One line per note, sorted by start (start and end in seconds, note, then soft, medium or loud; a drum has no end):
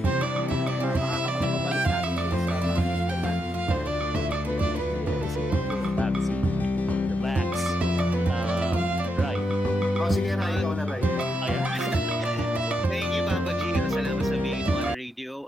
0.04 0.21 C3 medium
0.04 1.88 C3 medium
0.04 0.21 E3 medium
0.04 0.21 G3 medium
0.04 0.20 C4 medium
0.04 0.22 C4 medium
0.04 0.21 E4 loud
0.04 0.23 C5 medium
0.04 0.24 C5 loud
0.04 bodhran medium
0.21 0.36 C4 medium
0.21 0.48 D4 medium
0.21 0.35 E4 medium
0.21 0.51 D5 medium
0.21 0.49 D5 loud
0.21 bodhran medium
0.25 0.35 G3 medium
0.35 0.49 E3 medium
0.35 0.50 G3 medium
0.35 0.49 C4 medium
0.35 0.48 E4 medium
0.35 bodhran medium
0.48 0.67 C3 medium
0.48 0.65 E3 medium
0.48 0.66 G3 medium
0.48 0.67 C4 medium
0.48 0.64 E4 medium
0.48 0.66 E4 medium
0.48 0.61 E5 medium
0.48 0.70 E5 medium
0.48 bodhran medium
0.61 0.69 E5 medium
0.66 0.80 E3 medium
0.66 0.81 G3 medium
0.66 0.80 C4 medium
0.66 0.80 D4 medium
0.66 0.79 E4 medium
0.66 0.85 D5 medium
0.66 bodhran medium
0.80 0.94 G3 medium
0.80 0.94 C4 medium
0.80 0.94 E4 medium
0.80 0.98 C5 loud
0.80 0.98 C5 medium
0.94 1.11 C3 medium
0.94 1.11 E3 medium
0.94 1.12 G3 medium
0.94 1.12 C4 loud
0.94 1.10 E4 loud
0.94 1.09 E4 medium
0.94 1.28 E5 medium
0.94 1.29 E5 loud
0.94 bodhran medium
1.10 1.25 G3 soft
1.10 1.26 C4 medium
1.10 1.25 E4 medium
1.10 1.39 E4 medium
1.10 bodhran soft
1.26 1.40 E3 medium
1.26 1.41 G3 medium
1.26 1.41 C4 medium
1.26 1.41 D5 medium
1.26 1.44 D5 loud
1.40 1.59 C3 medium
1.40 1.56 E3 medium
1.40 1.57 G3 medium
1.40 1.58 C4 medium
1.40 1.58 E4 medium
1.40 1.72 E4 medium
1.40 1.73 E5 loud
1.40 1.46 G5 medium
1.40 bodhran medium
1.45 1.88 E5 medium
1.58 1.72 E3 medium
1.58 1.72 G3 medium
1.58 1.72 C4 medium
1.58 1.71 E4 medium
1.58 bodhran soft
1.71 1.87 C4 soft
1.71 1.86 E4 medium
1.71 1.85 G4 medium
1.71 1.86 G5 loud
1.76 1.87 G3 soft
1.85 3.70 F2 loud
1.85 2.03 F3 medium
1.85 2.03 A3 loud
1.85 2.04 C4 medium
1.85 2.01 F4 loud
1.85 2.02 F4 medium
1.85 2.05 F5 loud
1.85 2.02 F5 loud
1.85 bodhran medium
2.03 2.17 A3 soft
2.03 2.18 C4 medium
2.03 2.16 E4 medium
2.03 2.17 F4 medium
2.03 2.16 E5 medium
2.03 2.19 E5 loud
2.03 bodhran medium
2.16 2.31 F3 medium
2.16 2.32 A3 medium
2.16 2.32 C4 medium
2.16 2.31 D4 medium
2.16 2.31 F4 medium
2.16 2.31 D5 medium
2.16 2.34 D5 medium
2.16 bodhran medium
2.31 2.49 A3 medium
2.31 2.47 C4 medium
2.31 2.49 C4 medium
2.31 2.49 F4 medium
2.31 2.47 C5 medium
2.31 2.51 C5 loud
2.31 bodhran medium
2.35 2.47 F3 medium
2.47 2.63 F3 medium
2.47 2.64 A3 medium
2.47 2.61 D4 medium
2.47 2.79 D5 medium
2.47 2.65 D5 medium
2.47 bodhran medium
2.51 2.64 C4 medium
2.51 2.62 F4 medium
2.61 2.77 C4 medium
2.61 2.75 E4 medium
2.61 2.77 F4 medium
2.61 2.79 E5 medium
2.67 2.77 A3 soft
2.75 2.94 F3 medium
2.75 2.94 A3 medium
2.75 2.94 C4 medium
2.75 3.05 F4 medium
2.75 2.93 F4 medium
2.75 3.10 F5 medium
2.75 3.10 F5 loud
2.75 bodhran medium
2.94 3.08 A3 soft
2.94 3.09 C4 soft
2.94 3.08 F4 medium
2.94 bodhran soft
3.08 3.23 F3 medium
3.08 3.23 A3 medium
3.08 3.23 C4 medium
3.08 3.22 F4 medium
3.08 3.22 G4 medium
3.08 3.24 G5 medium
3.08 3.26 G5 medium
3.23 3.38 F3 medium
3.23 3.40 A3 medium
3.23 3.40 C4 medium
3.23 3.40 F4 medium
3.23 3.52 F4 medium
3.23 3.54 F5 medium
3.23 3.55 F5 medium
3.23 bodhran medium
3.40 3.54 F3 medium
3.40 3.55 A3 medium
3.40 3.55 C4 medium
3.40 3.53 F4 medium
3.40 bodhran soft
3.54 3.68 A3 soft
3.54 3.69 C4 soft
3.54 3.68 F4 medium
3.54 3.71 F5 medium
3.54 3.71 F5 loud
3.68 3.85 D2 medium
3.68 5.53 D2 medium
3.68 3.85 A2 medium
3.68 3.85 D3 medium
3.68 3.86 A3 medium
3.68 3.84 C4 medium
3.68 3.86 D4 medium
3.68 3.85 F4 medium
3.68 3.86 C5 medium
3.68 3.88 C5 medium
3.68 bodhran medium
3.86 3.99 D3 soft
3.86 4.00 A3 soft
3.86 4.12 D4 medium
3.86 4.01 D4 soft
3.86 4.00 F4 medium
3.86 4.16 D5 medium
3.86 4.17 D5 medium
4.00 4.14 D3 medium
4.00 4.15 A3 medium
4.00 4.14 D4 medium
4.00 4.14 F4 medium
4.00 bodhran medium
4.14 4.33 D2 medium
4.14 4.32 A2 medium
4.14 4.30 D3 medium
4.14 4.32 A3 medium
4.14 4.32 D4 medium
4.14 4.30 E4 medium
4.14 4.32 F4 medium
4.14 4.30 E5 medium
4.14 4.34 E5 medium
4.14 bodhran medium
4.31 4.46 D3 medium
4.31 4.46 A3 medium
4.31 4.44 D4 medium
4.31 4.47 D4 medium
4.31 4.44 D5 medium
4.31 4.46 D5 medium
4.31 bodhran medium
4.35 4.45 F4 medium
4.45 4.61 A3 medium
4.45 4.59 B3 medium
4.45 4.61 D4 medium
4.45 4.61 F4 medium
4.45 4.62 B4 medium
4.45 4.58 B4 medium
4.50 4.61 D3 soft
4.59 4.78 D2 medium
4.59 4.78 A2 medium
4.59 4.78 D3 medium
4.59 4.78 A3 medium
4.59 4.75 D4 medium
4.59 4.77 D4 medium
4.59 4.75 D5 loud
4.59 4.77 D5 medium
4.59 bodhran medium
4.63 4.76 F4 medium
4.76 5.03 B3 medium
4.76 4.92 D4 medium
4.76 4.92 F4 medium
4.76 5.04 B4 medium
4.76 bodhran soft
4.80 4.90 D3 soft
4.80 4.92 A3 soft
4.92 5.06 D3 medium
4.92 5.06 A3 medium
4.92 5.06 D4 medium
4.92 5.06 F4 medium
5.04 5.24 A2 medium
5.04 5.23 D3 medium
5.04 5.24 A3 medium
5.04 5.22 B3 medium
5.04 5.24 D4 medium
5.04 5.23 F4 medium
5.04 5.23 B4 medium
5.04 5.24 B4 medium
5.04 bodhran medium
5.09 5.24 D2 soft
5.21 5.38 D3 medium
5.21 5.50 A3 medium
5.21 5.37 A4 medium
5.21 bodhran soft
5.26 5.38 A3 medium
5.26 5.37 D4 medium
5.26 5.36 F4 medium
5.35 5.53 D4 soft
5.35 5.52 F4 medium
5.35 5.51 B4 medium
5.39 5.53 D3 medium
5.39 5.53 A3 soft
5.49 7.38 C2 medium
5.49 5.69 C3 medium
5.49 5.69 E3 medium
5.49 5.73 C4 medium
5.49 5.86 C5 medium
5.49 bodhran loud
5.54 5.70 G3 medium
5.54 5.69 C4 medium
5.54 5.67 G4 medium
5.54 5.85 C5 medium
5.69 5.83 G3 soft
5.69 5.84 C4 soft
5.69 5.86 D4 medium
5.69 5.83 G4 medium
5.69 bodhran medium
5.83 5.98 E3 medium
5.83 5.97 G3 medium
5.83 5.96 C4 medium
5.83 5.96 G4 medium
5.83 bodhran medium
5.97 6.16 C3 medium
5.97 6.13 E3 medium
5.97 6.14 G3 medium
5.97 6.15 C4 medium
5.97 6.14 G4 medium
5.97 bodhran medium
6.14 6.29 E3 medium
6.14 6.29 G3 medium
6.14 6.29 C4 medium
6.14 6.27 G4 medium
6.14 bodhran medium
6.29 6.43 G3 medium
6.29 6.44 C4 medium
6.29 6.43 G4 medium
6.43 6.60 C3 medium
6.43 6.61 E3 medium
6.43 6.61 G3 medium
6.43 6.61 C4 medium
6.43 6.59 G4 loud
6.43 bodhran medium
6.60 6.75 G3 medium
6.60 6.76 C4 medium
6.60 6.75 G4 medium
6.60 bodhran soft
6.74 6.89 E3 medium
6.74 6.89 G3 medium
6.74 6.88 C4 medium
6.74 6.88 G4 medium
6.88 7.07 C3 medium
6.88 7.04 E3 medium
6.88 7.05 G3 medium
6.88 7.07 C4 medium
6.88 7.06 G4 medium
6.88 bodhran medium
7.05 7.20 E3 medium
7.05 7.21 G3 medium
7.05 7.21 C4 medium
7.05 7.19 G4 medium
7.05 bodhran soft
7.20 7.35 G3 medium
7.20 7.34 C4 medium
7.20 7.35 G4 medium
7.35 9.20 F2 loud
7.35 7.52 F3 medium
7.35 7.52 A3 medium
7.35 7.53 C4 medium
7.35 7.52 C4 medium
7.35 7.50 F4 loud
7.35 7.55 C5 medium
7.35 7.54 C5 medium
7.35 bodhran medium
7.52 7.67 A3 medium
7.52 7.67 C4 soft
7.52 7.80 D4 medium
7.52 7.66 F4 medium
7.52 7.82 D5 loud
7.52 7.80 D5 medium
7.52 bodhran medium
7.66 7.81 F3 medium
7.66 7.81 A3 medium
7.66 7.82 C4 medium
7.66 7.80 F4 medium
7.66 bodhran medium
7.80 7.95 F3 medium
7.80 7.98 A3 medium
7.80 7.97 C4 medium
7.80 7.97 E4 medium
7.80 7.98 F4 medium
7.80 7.99 E5 loud
7.80 8.01 E5 loud
7.80 bodhran medium
7.97 8.12 F3 medium
7.97 8.13 A3 medium
7.97 8.13 C4 medium
7.97 8.12 D4 medium
7.97 8.12 F4 medium
7.97 8.14 D5 medium
7.97 8.15 D5 medium
7.97 bodhran medium
8.12 8.28 A3 medium
8.12 8.25 B3 medium
8.12 8.28 F4 medium
8.12 8.29 B4 medium
8.12 8.30 B4 loud
8.17 8.27 C4 medium
8.26 8.44 F3 medium
8.26 8.45 A3 loud
8.26 8.42 C4 medium
8.26 8.45 C4 medium
8.26 8.44 F4 medium
8.26 8.46 C5 medium
8.26 8.45 C5 loud
8.26 bodhran medium
8.43 8.57 D4 medium
8.43 8.59 F4 medium
8.43 8.58 D5 medium
8.43 8.63 D5 medium
8.43 bodhran soft
8.47 8.60 A3 medium
8.47 8.58 C4 medium
8.57 8.73 F3 medium
8.57 8.73 A3 medium
8.57 8.74 C4 medium
8.57 8.73 E4 medium
8.57 8.72 E5 medium
8.62 8.72 F4 medium
8.62 8.74 E5 medium
8.72 8.89 F3 medium
8.72 8.90 A3 medium
8.72 8.91 C4 medium
8.72 8.97 F4 medium
8.72 8.90 F4 medium
8.72 9.02 F5 medium
8.72 9.01 F5 loud
8.72 bodhran medium
8.90 9.05 F3 medium
8.90 9.05 A3 medium
8.90 9.05 C4 medium
8.90 9.03 F4 medium
8.90 bodhran soft
8.98 9.04 D4 medium
8.98 9.10 D5 medium
9.04 9.19 A3 soft
9.04 9.18 C4 medium
9.04 9.18 C4 soft
9.04 9.19 F4 soft
9.04 9.17 C5 medium
9.08 9.22 C5 loud
9.17 10.98 G2 medium
9.17 9.35 G3 medium
9.17 10.69 B3 medium
9.17 9.36 B3 medium
9.17 9.36 D4 medium
9.17 9.34 G4 medium
9.17 10.68 B4 medium
9.17 10.74 B4 loud
9.17 bodhran medium
9.35 9.50 B3 soft
9.35 9.51 D4 medium
9.35 9.50 G4 medium
9.35 bodhran medium
9.50 9.64 G3 medium
9.50 9.65 B3 medium
9.50 9.64 D4 medium
9.50 9.64 G4 medium
9.50 bodhran medium
9.65 9.80 G3 medium
9.65 9.82 B3 medium
9.65 9.82 D4 medium
9.65 9.82 G4 medium
9.65 bodhran medium
9.82 9.96 G3 medium
9.82 9.97 B3 medium
9.82 9.96 D4 medium
9.82 9.94 G4 medium
9.82 bodhran medium
9.95 10.09 B3 medium
9.95 10.10 D4 medium
9.95 10.10 G4 medium
9.95 bodhran medium
10.09 10.27 G3 medium
10.09 10.27 B3 medium
10.09 10.28 D4 loud
10.09 10.26 G4 medium
10.09 bodhran medium
10.27 10.41 B3 soft
10.27 10.42 D4 medium
10.27 10.42 G4 medium
10.27 bodhran soft
10.41 10.56 G3 medium
10.41 10.56 B3 medium
10.41 10.55 D4 medium
10.41 10.54 G4 medium
10.41 bodhran medium
10.56 10.71 G3 medium
10.56 10.72 B3 medium
10.56 10.73 D4 medium
10.56 10.73 G4 medium
10.56 bodhran medium
10.72 10.87 G3 medium
10.72 10.88 B3 medium
10.72 10.88 D4 medium
10.72 10.87 G4 medium
10.72 bodhran soft
10.88 11.03 B3 soft
10.88 11.03 D4 medium
10.88 11.02 G4 medium
10.88 bodhran medium
11.01 11.94 C3 medium
11.01 11.19 C3 medium
11.01 11.19 F3 medium
11.01 11.19 G3 medium
11.01 11.20 C4 medium
11.01 11.18 C4 medium
11.01 11.16 G4 medium
11.01 11.20 C5 loud
11.01 11.19 C5 loud
11.01 bodhran medium
11.17 11.32 G3 soft
11.17 11.33 C4 medium
11.17 11.47 E4 medium
11.17 11.32 G4 medium
11.17 11.47 E5 medium
11.17 11.49 E5 medium
11.17 bodhran medium
11.32 11.47 F3 medium
11.32 11.46 G3 medium
11.32 11.46 C4 medium
11.32 11.45 G4 medium
11.46 11.65 C3 medium
11.46 11.61 F3 medium
11.46 11.63 G3 medium
11.46 11.64 C4 medium
11.46 11.63 F4 medium
11.46 11.64 G4 medium
11.46 11.67 F5 loud
11.46 11.66 F5 medium
11.46 bodhran medium
11.63 11.78 F3 medium
11.63 11.79 G3 medium
11.63 11.77 C4 medium
11.63 11.78 G4 medium
11.63 11.75 G4 medium
11.63 11.77 G5 medium
11.63 11.79 G5 loud
11.63 bodhran medium
11.77 11.92 G3 medium
11.77 11.93 C4 medium
11.77 11.92 F4 loud
11.77 11.92 G4 medium
11.77 11.92 F5 medium
11.77 11.95 F5 medium
11.81 bodhran medium
11.92 12.85 A#2 medium
11.92 12.09 A#3 medium
11.92 12.10 D4 medium
11.92 12.25 E4 loud
11.92 12.08 F4 medium
11.92 12.06 A#4 medium
11.92 12.23 E5 loud
11.92 12.23 E5 medium
11.92 bodhran medium
12.08 12.22 D4 medium
12.08 12.23 F4 soft
12.08 12.23 A#4 soft
12.08 bodhran medium
12.22 12.37 A#3 medium
12.22 12.37 D4 medium
12.22 12.36 F4 medium
12.22 12.35 A#4 medium
12.22 12.37 D5 medium
12.22 12.38 D5 medium
12.36 12.54 A#3 medium
12.36 12.55 D4 medium
12.36 12.55 F4 medium
12.36 12.54 A#4 medium
12.36 12.57 D5 medium
12.36 12.59 D5 medium
12.36 bodhran medium
12.55 12.70 A#3 medium
12.55 12.70 D4 medium
12.55 12.70 E4 medium
12.55 12.68 F4 medium
12.55 12.66 A#4 medium
12.55 12.72 E5 loud
12.55 12.73 E5 medium
12.55 bodhran soft
12.68 12.84 D4 medium
12.68 12.84 F4 soft
12.68 12.83 A#4 medium
12.68 12.85 D5 medium
12.68 12.87 D5 medium
12.68 bodhran medium
12.78 bodhran soft
12.83 13.76 F2 medium
12.83 13.01 F3 medium
12.83 13.01 A3 medium
12.83 13.01 C4 medium
12.83 13.00 C4 medium
12.83 12.99 F4 loud
12.83 13.01 C5 loud
12.83 13.02 C5 loud
12.83 bodhran medium
13.00 13.16 A3 medium
13.00 13.14 C4 medium
13.00 13.31 D4 medium
13.00 13.15 F4 medium
13.00 13.30 D5 loud
13.00 13.32 D5 medium
13.00 bodhran medium
13.14 13.29 F3 medium
13.14 13.29 A3 medium
13.14 13.30 C4 medium
13.14 13.29 F4 medium
13.30 13.44 F3 medium
13.30 13.46 A3 medium
13.30 13.45 C4 medium
13.30 13.47 F4 medium
13.30 13.48 C5 medium
13.30 13.49 C5 medium
13.30 bodhran medium
13.46 13.61 F3 medium
13.46 13.61 A3 medium
13.46 13.61 C4 medium
13.46 13.73 D4 medium
13.46 13.59 F4 medium
13.46 13.77 D5 medium
13.46 13.78 D5 medium
13.60 13.76 A3 medium
13.60 13.75 C4 medium
13.60 13.75 F4 medium
13.60 bodhran medium
13.74 14.68 C2 medium
13.74 13.92 C3 medium
13.74 13.92 E3 medium
13.74 13.92 G3 medium
13.74 13.90 C4 medium
13.74 13.91 C4 loud
13.74 13.90 G4 medium
13.74 13.90 C5 medium
13.74 13.91 C5 loud
13.74 bodhran medium
13.90 14.05 G3 soft
13.90 14.05 A#3 medium
13.90 14.07 C4 soft
13.90 14.06 G4 medium
13.90 14.05 A#4 medium
13.90 14.02 A#4 medium
13.90 bodhran medium
14.02 14.21 E3 medium
14.02 14.19 C4 medium
14.02 14.08 A#4 medium
14.02 14.21 C5 medium
14.06 14.20 G3 medium
14.06 14.20 C4 medium
14.06 14.19 G4 medium
14.06 14.21 C5 medium
14.20 14.39 C3 medium
14.20 14.35 E3 medium
14.20 14.36 G3 medium
14.20 14.63 A#3 medium
14.20 14.38 C4 medium
14.20 14.38 G4 medium
14.20 14.54 A#4 medium
14.20 bodhran medium
14.36 14.51 E3 medium
14.36 14.52 G3 medium
14.36 14.52 C4 medium
14.36 14.50 G4 medium
14.36 bodhran soft
14.51 14.68 G3 medium
14.51 14.67 C4 medium
14.51 14.66 G4 medium
14.51 14.69 E5 loud
14.51 14.68 E5 medium
14.60 bodhran soft
14.65 14.95 D2 medium
14.65 14.84 D3 medium
14.65 14.84 A#3 medium
14.65 14.81 D4 medium
14.65 14.83 D4 loud
14.65 14.85 D5 loud
14.65 14.87 D5 loud
14.65 bodhran medium
14.70 14.81 F4 medium
14.81 14.95 D4 medium
14.81 14.95 F4 medium
14.81 14.95 F5 medium
14.81 14.95 F5 loud
14.81 bodhran medium
14.86 14.95 A#3 soft